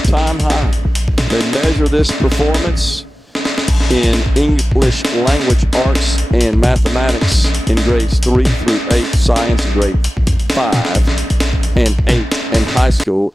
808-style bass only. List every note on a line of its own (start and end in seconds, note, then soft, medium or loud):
0.05 0.32 A#1 loud
0.40 0.78 A#1 medium
0.85 1.12 A#1 medium
1.18 1.26 A#2 medium
1.64 1.72 A#1 medium
1.86 1.96 A#1 soft
1.99 2.05 A#1 medium
2.22 2.60 A#1 medium
2.67 2.77 A#1 medium
3.68 3.96 A#1 loud
4.03 4.42 A#1 medium
4.49 4.76 A#1 medium
4.82 4.90 A#2 medium
5.27 5.35 A#1 medium
5.50 5.60 A#1 soft
5.63 5.69 A#1 medium
5.85 6.23 A#1 medium
6.31 6.44 A#1 medium
6.53 6.60 A#1 medium
6.63 6.71 A#2 medium
6.76 7.14 A#1 medium
7.22 7.28 F2 loud
7.32 7.60 A#1 loud
7.67 8.05 A#1 medium
8.12 8.39 A#1 medium
8.45 8.53 A#2 medium
8.91 8.99 A#1 medium
9.13 9.23 A#1 soft
9.26 9.32 A#1 medium
9.49 9.87 A#1 medium
9.94 10.08 A#1 loud
10.17 10.23 A#1 medium
10.27 10.35 F2 medium
10.72 10.80 A#2 loud
10.95 11.23 A#1 loud
11.30 11.69 A#1 medium
11.76 12.03 A#1 medium
12.09 12.17 A#2 medium
12.54 12.62 A#1 medium
12.77 12.87 A#1 soft
12.89 12.96 A#1 medium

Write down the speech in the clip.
time high. They measure this performance in English language arts and mathematics in grades 3 through 8, science in grade 5 and 8 in high school,